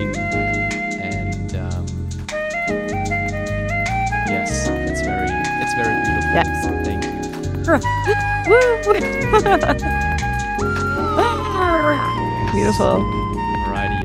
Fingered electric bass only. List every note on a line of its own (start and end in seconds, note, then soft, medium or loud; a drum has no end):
0.00 0.26 G1 medium
0.33 0.67 G#1 medium
1.13 1.46 G1 medium
1.52 2.21 F1 medium
2.70 muted fingered electric bass stroke soft
2.92 3.42 G1 medium
3.49 3.83 G#1 medium
3.88 4.23 A#1 medium
4.50 4.68 C2 medium
4.68 5.37 C#2 loud
5.86 muted fingered electric bass stroke soft
6.08 6.58 D#2 medium
6.65 6.99 E2 medium
7.44 7.78 F#1 medium
7.84 8.53 G#1 loud
9.02 muted fingered electric bass stroke soft
9.24 9.38 A#1 medium
9.63 9.78 B1 medium
9.81 10.00 C#2 medium
10.03 10.17 D#2 medium
10.21 10.39 B1 medium
10.60 10.94 F#1 loud
11.00 11.69 F1 medium
12.19 muted fingered electric bass stroke soft
12.40 12.90 G1 medium
12.97 13.31 G#1 medium
13.76 14.02 G1 medium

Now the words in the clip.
you and um, yes, it's very it's very beautiful. Yes. Thank you. Woo! Beautiful. Alrighty.